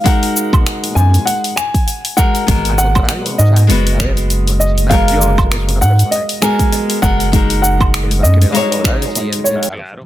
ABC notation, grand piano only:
X:1
M:4/4
L:1/8
Q:"Swing 16ths" 1/4=99
K:G#dor
V:1 name="Grand piano"
f3 g f g2 f- | f f2 d4 d | e3 f d g2 f- | f f2 d4 c |]